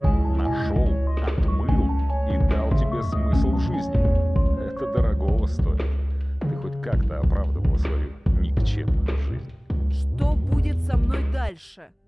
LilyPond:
<<
  \new Staff \with { instrumentName = "Synth bell" } { \time 4/4 \key cis \minor \tempo 4 = 146 gis''8 a''8 gis''4. bis''4 cis'''8 | gis''8 a''8 gis''4. bis''8 cis'''8 dis'''8 | gis''8 a''8 gis''4. bis''4 cis'''8 | r1 |
r1 | r1 | r1 | }
  \new Staff \with { instrumentName = "Soft synth lead" } { \time 4/4 \key cis \minor r4 dis''4 cis''8 dis''8 r4 | r4 cis''4 dis''8 e''4 dis''8 | r4 cis''2 bis'8 cis''8 | r1 |
r1 | r1 | r1 | }
  \new Staff \with { instrumentName = "Synth keys" } { \time 4/4 \key cis \minor <cis gis e'>8 r16 <cis gis e'>8 r16 <cis gis e'>16 <cis gis e'>4. r8. | <fis a cis'>8 r16 <fis a cis'>8 r16 <fis a cis'>16 <fis a cis'>4. r8. | <fis a cis'>8 r16 <fis a cis'>8 r16 <fis a cis'>16 <fis a cis'>4. r8. | r1 |
r1 | r1 | r1 | }
  \new Staff \with { instrumentName = "808-style bass" } { \clef bass \time 4/4 \key cis \minor cis,4 cis16. cis,16. cis,4. cis,8 dis,16 | cis,4. cis,16 cis,8. cis8. dis,16 cis,8 | cis,8. cis16 r8 e,16 e,8. cis,8 r4 | cis,8. cis,8 dis,16 cis,2 cis8~ |
cis8. bis,,8. cis,8. gis,16 cis,4 r8 | cis,8. gis,8. cis,4 cis16 r8. cis,8~ | cis,8 cis16 cis,8 gis,16 e,4 cis,4. | }
  \new DrumStaff \with { instrumentName = "Drums" } \drummode { \time 4/4 <hh bd>8. hh16 hh8 hh16 bd16 hh8. <hh sn>16 <hc hh sn>32 hh32 <hh bd>32 hh8 r32 | <hh bd>8. hh16 hh8 hh16 bd16 <hc hh sn>8 bd16 hh16 r8 hh8 | <hh bd>8. hh16 hh8 <hh bd>16 bd16 hh8 bd16 hh16 r4 | <hh bd>8. <hh bd>16 hh8 <hh bd>8 <hc hh sn>8. hh16 hh8 hh8 |
hh8. <hh bd>16 hh8 <hh bd>8 hh8 bd16 hh16 <hc hh sn>4 | <hh bd>8. <hh bd>16 hh8 <hh bd>8 <hc hh sn>8. hh16 hh8 hh8 | hh8. <hh bd>16 hh8 <hh bd>8 hh8 bd16 hh16 <hc hh sn>4 | }
>>